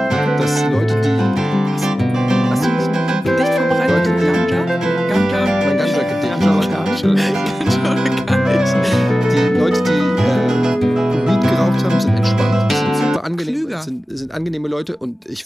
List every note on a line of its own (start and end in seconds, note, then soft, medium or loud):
0.00 0.11 C4 medium
0.00 0.22 C5 medium
0.09 0.70 D3 medium
0.09 0.19 A3 medium
0.09 0.20 C4 soft
0.09 0.40 D4 medium
0.09 0.20 F#4 medium
0.09 0.40 A4 medium
0.09 0.41 C5 medium
0.09 0.41 F#5 medium
0.25 0.68 A3 medium
0.25 0.68 C4 medium
0.25 0.68 F#4 medium
0.25 0.40 B4 medium
0.41 0.55 D4 medium
0.41 1.32 A4 medium
0.41 0.55 A4 medium
0.41 0.55 C5 medium
0.41 0.56 F#5 medium
0.56 0.66 D4 medium
0.56 0.66 A4 medium
0.56 0.66 C5 medium
0.56 0.66 F#5 medium
0.72 1.33 A2 soft
0.72 1.02 A3 soft
0.72 1.02 C4 soft
0.72 1.03 F#4 medium
0.90 1.03 A4 soft
0.90 1.03 C5 soft
0.90 1.04 F#5 soft
1.03 1.19 D4 soft
1.03 1.19 A4 soft
1.03 1.19 C5 soft
1.03 1.18 F#5 soft
1.18 1.46 G3 medium
1.18 1.46 C4 medium
1.18 1.46 F4 medium
1.18 1.35 A4 soft
1.18 1.35 C5 soft
1.18 1.34 F#5 soft
1.35 1.96 D3 soft
1.35 1.65 F4 medium
1.35 1.66 G4 medium
1.35 1.67 C5 medium
1.35 1.67 D5 medium
1.51 1.78 G3 medium
1.51 1.78 C4 medium
1.51 1.78 F4 medium
1.67 1.80 F4 soft
1.67 1.81 G4 soft
1.67 1.81 C5 soft
1.67 1.81 D5 soft
1.81 2.24 G3 medium
1.81 2.25 C4 medium
1.81 1.91 F4 medium
1.81 2.25 F4 medium
1.81 1.92 G4 medium
1.81 1.92 C5 medium
1.81 1.92 D5 medium
1.98 2.62 B2 medium
1.98 2.58 D3 soft
2.14 2.28 G4 soft
2.14 2.29 C5 soft
2.14 2.29 D5 soft
2.28 2.50 G3 medium
2.28 2.50 C4 medium
2.28 2.44 F4 medium
2.28 2.50 F4 medium
2.28 2.45 G4 medium
2.28 2.44 C5 medium
2.28 2.43 D5 medium
2.44 2.61 G4 soft
2.44 2.60 C5 soft
2.44 2.60 D5 soft
2.61 3.21 E3 medium
2.61 2.72 B3 medium
2.61 2.72 C4 soft
2.61 2.92 E4 medium
2.61 2.73 G4 medium
2.61 2.93 B4 medium
2.61 2.93 C5 medium
2.61 2.93 G5 medium
2.78 3.20 B3 medium
2.78 3.20 C4 medium
2.78 3.20 G4 medium
2.93 3.07 E4 medium
2.93 3.07 B4 medium
2.93 3.07 C5 medium
2.93 3.08 G5 medium
3.08 3.17 E4 medium
3.08 3.18 B4 medium
3.08 3.18 C5 medium
3.08 3.18 G5 medium
3.24 3.69 E3 medium
3.24 3.54 B3 soft
3.24 3.54 C4 medium
3.24 3.55 G4 medium
3.24 3.45 C5 medium
3.40 3.55 B4 soft
3.40 3.54 C5 soft
3.40 3.59 D5 loud
3.40 3.55 G5 soft
3.55 3.70 E4 soft
3.55 3.70 B4 soft
3.55 3.70 C5 soft
3.55 4.08 C5 medium
3.55 3.69 G5 soft
3.70 3.98 E3 medium
3.70 3.98 A3 medium
3.70 3.98 C4 medium
3.70 3.86 B4 soft
3.70 3.87 C5 soft
3.70 3.86 G5 soft
3.87 4.47 F2 soft
3.87 4.42 F3 medium
3.87 4.17 A4 medium
3.87 4.17 C5 medium
3.87 4.18 F5 medium
4.04 4.30 E3 medium
4.04 4.30 A3 medium
4.04 4.31 C4 medium
4.04 4.21 A4 medium
4.17 4.32 E4 soft
4.17 4.33 A4 soft
4.17 4.64 A4 medium
4.17 4.33 C5 soft
4.17 4.33 F5 medium
4.33 4.76 E3 medium
4.33 4.77 A3 medium
4.33 4.77 C4 medium
4.33 4.43 E4 medium
4.33 4.44 A4 medium
4.33 4.44 C5 medium
4.33 4.44 F5 medium
4.51 5.10 C3 medium
4.51 5.14 F3 medium
4.67 4.81 A4 soft
4.67 4.81 C5 soft
4.67 4.76 C5 medium
4.67 4.81 F5 soft
4.81 5.03 E3 medium
4.81 5.03 A3 medium
4.81 5.03 C4 medium
4.81 4.96 E4 medium
4.81 4.97 A4 medium
4.81 5.34 B4 medium
4.81 4.97 C5 medium
4.81 4.96 F5 medium
4.97 5.13 A4 soft
4.97 5.13 C5 soft
4.97 5.12 F5 soft
5.14 5.74 G2 medium
5.14 5.24 F3 medium
5.14 5.77 G3 medium
5.14 5.24 B3 soft
5.14 5.44 D4 medium
5.14 5.24 D4 medium
5.14 5.44 G4 medium
5.14 5.45 B4 medium
5.14 5.45 F5 medium
5.31 5.72 F3 medium
5.31 5.73 B3 medium
5.31 5.73 D4 medium
5.31 5.47 D5 medium
5.46 5.59 D4 medium
5.46 5.60 G4 medium
5.46 5.60 B4 medium
5.46 6.37 D5 medium
5.46 5.60 F5 medium
5.61 5.70 D4 medium
5.61 5.70 G4 medium
5.61 5.70 B4 medium
5.61 5.70 F5 medium
5.78 6.37 D3 soft
5.78 6.19 F3 soft
5.78 6.20 B3 medium
5.78 6.20 D4 medium
5.93 6.08 G4 soft
5.93 6.08 B4 soft
5.93 6.07 F5 soft
6.08 6.23 D4 soft
6.08 6.23 G4 soft
6.08 6.23 B4 soft
6.08 6.22 F5 soft
6.23 6.50 F3 medium
6.23 6.50 B3 medium
6.23 6.50 D4 medium
6.23 6.39 G4 soft
6.23 6.39 B4 soft
6.23 6.38 F5 soft
6.40 7.00 G2 soft
6.40 6.93 G3 medium
6.40 6.70 D4 medium
6.40 6.70 G4 medium
6.40 6.71 B4 medium
6.40 6.71 F5 medium
6.56 6.82 F3 medium
6.56 6.83 B3 medium
6.56 6.83 D4 medium
6.71 6.84 D4 soft
6.71 6.85 G4 soft
6.71 6.85 B4 soft
6.71 6.86 F5 soft
6.86 7.28 F3 medium
6.86 7.28 B3 medium
6.86 6.95 D4 medium
6.86 7.29 D4 medium
6.86 6.95 G4 medium
6.86 6.95 B4 medium
6.86 6.96 F5 medium
7.03 7.63 D3 medium
7.03 7.66 G3 medium
7.19 7.33 G4 soft
7.19 7.34 B4 soft
7.19 7.33 F5 soft
7.34 7.63 F3 medium
7.34 7.63 B3 medium
7.34 7.48 D4 medium
7.34 7.63 D4 medium
7.34 7.48 G4 medium
7.34 7.47 B4 medium
7.34 7.47 F5 medium
7.48 7.64 G4 soft
7.48 7.64 B4 soft
7.48 7.63 F5 soft
7.65 8.26 C3 medium
7.65 7.75 G3 medium
7.65 7.76 B3 soft
7.65 7.95 E4 medium
7.65 7.76 E4 medium
7.65 7.96 B4 medium
7.65 7.96 C5 medium
7.65 7.96 E5 medium
7.82 8.24 G3 medium
7.82 8.24 B3 medium
7.82 8.24 E4 medium
7.96 8.10 E4 medium
7.96 8.11 B4 medium
7.96 8.10 C5 medium
7.96 8.11 E5 medium
8.11 8.21 E4 medium
8.11 8.21 B4 medium
8.11 8.21 C5 medium
8.11 8.21 E5 medium
8.29 8.88 G2 soft
8.29 8.82 C3 medium
8.29 8.71 G3 soft
8.29 8.71 B3 medium
8.29 8.71 E4 soft
8.29 8.49 C5 medium
8.45 8.60 B4 soft
8.45 8.59 C5 soft
8.45 8.64 D5 medium
8.45 8.59 E5 soft
8.59 8.74 E4 soft
8.59 8.73 B4 soft
8.59 8.74 C5 soft
8.59 9.08 C#5 medium
8.59 8.72 E5 soft
8.73 9.02 F#3 medium
8.73 9.02 A3 medium
8.73 9.02 D#4 medium
8.73 8.90 B4 soft
8.73 8.90 C5 soft
8.73 8.89 E5 soft
8.91 9.52 B2 medium
8.91 9.20 D#4 medium
8.91 9.20 A4 medium
8.91 9.21 B4 medium
8.91 9.22 D#5 medium
9.08 9.34 F#3 soft
9.08 9.34 A3 medium
9.08 9.34 D#4 medium
9.08 9.23 A4 medium
9.21 9.35 D#4 soft
9.21 9.35 A4 soft
9.21 9.68 A4 medium
9.21 9.35 B4 soft
9.21 9.36 D#5 soft
9.36 9.80 F#3 medium
9.36 9.81 A3 medium
9.36 9.46 D#4 medium
9.36 9.81 D#4 medium
9.36 9.47 A4 medium
9.36 9.47 B4 medium
9.36 9.47 D#5 medium
9.55 10.14 F#2 soft
9.55 10.18 B3 medium
9.71 9.79 A4 medium
9.71 9.85 A4 soft
9.71 9.85 B4 soft
9.71 9.85 D#5 soft
9.85 10.14 F#3 medium
9.85 10.15 A3 medium
9.85 10.00 D#4 medium
9.85 10.15 D#4 medium
9.85 10.00 A4 medium
9.85 9.99 B4 medium
9.85 10.30 B4 medium
9.85 9.99 D#5 medium
10.00 10.16 A4 soft
10.00 10.16 B4 soft
10.00 10.15 D#5 soft
10.17 10.77 B2 soft
10.17 10.27 E3 medium
10.17 10.27 G#3 medium
10.17 10.47 D4 medium
10.17 10.27 D4 medium
10.17 10.48 G#4 medium
10.17 10.48 B4 medium
10.17 10.48 E5 medium
10.33 10.76 E3 medium
10.33 10.76 G#3 medium
10.33 10.76 D4 medium
10.33 10.50 A4 medium
10.48 10.62 D4 medium
10.48 11.43 G#4 medium
10.48 10.62 G#4 medium
10.48 10.63 B4 medium
10.48 10.63 E5 medium
10.63 10.73 D4 medium
10.63 10.73 G#4 medium
10.63 10.73 B4 medium
10.63 10.73 E5 medium
10.81 11.41 B2 medium
10.81 11.23 E3 medium
10.81 11.23 G#3 medium
10.81 11.23 D4 medium
10.96 11.10 G#4 soft
10.96 11.11 B4 soft
10.96 11.11 E5 soft
11.11 11.26 D4 soft
11.11 11.26 G#4 soft
11.11 11.26 B4 medium
11.11 11.25 E5 soft
11.26 11.54 G3 medium
11.26 11.54 B3 medium
11.26 11.54 E4 medium
11.26 11.42 G#4 soft
11.26 11.42 B4 soft
11.26 11.42 E5 soft
11.43 12.03 C3 soft
11.43 11.73 E4 medium
11.43 11.74 B4 medium
11.43 11.74 C5 medium
11.43 11.75 E5 medium
11.60 11.86 G3 medium
11.60 11.86 B3 medium
11.60 11.87 E4 medium
11.74 11.88 E4 soft
11.74 11.89 B4 soft
11.74 11.89 C5 soft
11.74 11.90 E5 medium
11.89 12.32 G3 medium
11.89 12.33 B3 medium
11.89 11.99 E4 medium
11.89 12.33 E4 medium
11.89 12.00 B4 medium
11.89 11.99 C5 medium
11.89 12.00 E5 medium
12.06 12.66 G2 medium
12.06 12.70 A2 medium
12.23 12.38 B4 soft
12.23 12.37 C5 soft
12.23 12.37 E5 soft
12.37 12.58 G3 medium
12.37 12.58 B3 medium
12.37 12.52 E4 medium
12.37 12.58 E4 medium
12.37 12.52 B4 medium
12.37 12.53 C5 medium
12.37 12.51 E5 medium
12.52 12.68 B4 soft
12.52 12.69 C5 soft
12.52 12.68 E5 medium
12.69 13.16 D3 soft
12.69 12.79 A3 medium
12.69 12.79 C4 medium
12.69 12.99 D4 medium
12.69 12.79 F#4 medium
12.69 13.00 A4 medium
12.69 13.01 C5 medium
12.69 13.01 F#5 medium
12.86 13.16 A3 medium
12.86 13.16 C4 medium
12.86 13.16 F#4 medium
13.00 13.14 D4 medium
13.00 13.15 A4 medium
13.00 13.15 C5 medium
13.00 13.16 F#5 medium